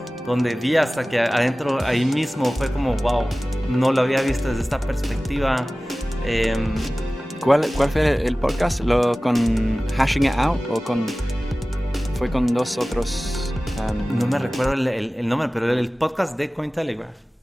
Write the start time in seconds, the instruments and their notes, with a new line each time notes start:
Already playing: analog synth pad D#3 D#4 F4 G4 C5, felt piano F3 G3 C4, synth texture G4 G5
0.07 felt piano F3, closed hi-hat
0.18 felt piano C4, closed hi-hat
0.40 felt piano F3, closed hi-hat
0.50 felt piano G3, closed hi-hat
0.61 felt piano F3, closed hi-hat
0.72 felt piano C4
0.83 closed hi-hat
0.94 felt piano F3, closed hi-hat
1.04 felt piano G3, closed hi-hat
1.15 felt piano F3
1.26 felt piano A#3, closed hi-hat
1.31 closed hi-hat
1.37 felt piano C4, closed hi-hat
1.42 closed hi-hat
1.48 felt piano F4, closed hi-hat
1.58 felt piano A#3
1.69 felt piano F4, closed hi-hat
1.80 felt piano F#3, kick, cross-stick, closed hi-hat, crash
1.91 felt piano G3, high tom
1.95 analog synth pad D4
2.02 felt piano B3
2.11 felt piano D4, analog synth pad F#4 B4, cross-stick, closed hi-hat
2.23 closed hi-hat
2.30 felt piano F#3, analog synth pad A4, cross-stick
2.45 felt piano G3, snare
2.55 sub bass G1, felt piano B3, closed hi-hat
2.58 closed hi-hat
2.61 closed hi-hat
2.64 cross-stick, closed hi-hat
2.66 felt piano D4, closed hi-hat
2.88 sub bass G1, felt piano F#3
2.93 cross-stick
2.99 felt piano G3, closed hi-hat
3.09 felt piano B3, closed hi-hat
3.20 felt piano D4, cross-stick
3.31 kick, snare
3.42 felt piano F#3, cross-stick, closed hi-hat
3.53 felt piano G3, closed hi-hat
3.63 felt piano B3, high tom
3.74 felt piano D4, cross-stick
3.85 closed hi-hat
3.96 felt piano F#3, cross-stick, closed hi-hat
4.07 felt piano G3
4.17 felt piano B3, snare
4.28 sub bass G1, felt piano D4, cross-stick, closed hi-hat
4.39 closed hi-hat
4.50 sub bass D1, felt piano F#3
4.61 felt piano G3, kick
4.71 sub bass G1, felt piano B3, kick, closed hi-hat
4.82 felt piano D4, cross-stick, closed hi-hat
5.04 felt piano F#3, snare
5.09 cross-stick
5.14 felt piano G3, high tom
5.25 sub bass D#1, analog synth pad D#3, felt piano A#3, kick, closed hi-hat
5.30 analog synth pad D#4 F4
5.36 felt piano C4, cross-stick, high tom
5.58 felt piano F3, analog synth pad C5, cross-stick, closed hi-hat
5.63 cross-stick
5.66 felt piano G3, cross-stick, closed hi-hat
5.75 analog synth pad G4
5.79 felt piano A#3
5.90 felt piano C4, cross-stick, snare
6.01 sub bass D#1, closed hi-hat
6.12 felt piano F3, cross-stick, closed hi-hat
6.22 felt piano G3
6.33 sub bass D#1, felt piano A#3
6.44 felt piano C4, cross-stick, closed hi-hat
6.55 closed hi-hat
6.66 felt piano F3, kick
6.76 felt piano G3, kick, snare
6.79 snare
6.82 snare
6.84 felt piano A#3, snare, closed hi-hat
6.98 felt piano C4, cross-stick, closed hi-hat
7.20 felt piano F3, cross-stick
7.30 felt piano G3, closed hi-hat
7.41 felt piano A#3, closed hi-hat
7.52 felt piano C4, cross-stick
7.63 snare
7.66 snare
7.70 sub bass D#1, felt piano F3, snare
7.74 snare, closed hi-hat
7.76 snare, closed hi-hat
7.79 snare, closed hi-hat
7.82 felt piano G3, closed hi-hat
7.84 closed hi-hat
7.95 sub bass A#1, felt piano A#3
8.06 felt piano F3, kick, cross-stick
8.17 sub bass D#1, kick
8.27 felt piano F4, cross-stick, closed hi-hat
8.35 felt piano A#3, cross-stick
8.42 cross-stick
8.49 felt piano A#3, snare
8.54 cross-stick
8.60 sub bass D#1, felt piano F3, closed hi-hat, high tom
8.71 sub bass G1, felt piano B3, kick, cross-stick, closed hi-hat
8.81 felt piano F#3, high tom
8.89 felt piano G3, analog synth pad D4
9.03 felt piano B3, cross-stick, closed hi-hat
9.06 cross-stick
9.08 analog synth pad F#4, cross-stick
9.11 felt piano D4, cross-stick, closed hi-hat
9.25 felt piano B3, analog synth pad A4 B4, cross-stick
9.35 felt piano F#3, snare
9.46 sub bass G1, felt piano G3, closed hi-hat
9.57 felt piano B3, cross-stick, closed hi-hat
9.68 felt piano D4
9.78 sub bass G1, felt piano B3, cross-stick
9.89 felt piano F#3, closed hi-hat
10.00 felt piano G3, closed hi-hat
10.11 felt piano B3, kick, cross-stick
10.22 felt piano D4, kick, snare
10.32 felt piano B3, cross-stick, closed hi-hat
10.43 felt piano F#3, closed hi-hat
10.54 felt piano G3, high tom
10.65 felt piano B3, cross-stick
10.76 felt piano D4, closed hi-hat
10.86 felt piano B3, cross-stick, closed hi-hat
10.97 felt piano F#3
11.08 felt piano G3, snare
11.19 sub bass G1, felt piano B3, cross-stick, closed hi-hat
11.30 felt piano D4, closed hi-hat
11.40 sub bass D1, felt piano B3
11.51 felt piano F#3, kick
11.62 sub bass G1, felt piano G3, kick, closed hi-hat
11.73 felt piano B3, cross-stick, closed hi-hat
11.84 felt piano D4
11.94 felt piano B3, cross-stick, snare
12.05 felt piano F#3, closed hi-hat, high tom
12.16 sub bass D#1, analog synth pad D#3, felt piano G3, kick, closed hi-hat
12.27 felt piano A#3, analog synth pad D#4 F4, high tom
12.38 felt piano C4
12.48 felt piano A#3, cross-stick, closed hi-hat
12.55 cross-stick
12.59 felt piano F3, cross-stick, closed hi-hat
12.63 cross-stick
12.66 felt piano G3, cross-stick
12.77 analog synth pad C5
12.81 felt piano A#3, analog synth pad G4, snare
12.91 sub bass D#1, felt piano C4, cross-stick, closed hi-hat
13.02 felt piano A#3, cross-stick, closed hi-hat
13.13 felt piano F3
13.24 sub bass D#1, felt piano G3
13.35 felt piano A#3, cross-stick, closed hi-hat
13.37 cross-stick
13.40 cross-stick
13.43 felt piano C4, cross-stick, closed hi-hat
13.48 cross-stick
13.51 cross-stick
13.54 felt piano A#3, kick, cross-stick
13.56 cross-stick
13.67 felt piano F3, kick, snare
13.78 felt piano G3, closed hi-hat
13.89 felt piano A#3, kick, cross-stick, closed hi-hat
13.99 felt piano C4, high tom
14.10 felt piano A#3, cross-stick
14.17 felt piano F3, cross-stick, closed hi-hat
14.25 cross-stick
14.32 felt piano G3, closed hi-hat
14.42 felt piano A#3, cross-stick
14.53 felt piano C4, snare
14.64 sub bass D#1, felt piano A#3, cross-stick, closed hi-hat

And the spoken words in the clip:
donde vi hasta que adentro, ahí mismo, fue como, wow, no lo había visto desde esta perspectiva. Em, ¿Cuál, ¿Cuál fue el podcast? ¿Lo con Hashing It Out o con... fue con dos otros... Em, no me recuerdo el, el, nombre, pero el podcast de Cointelegraph.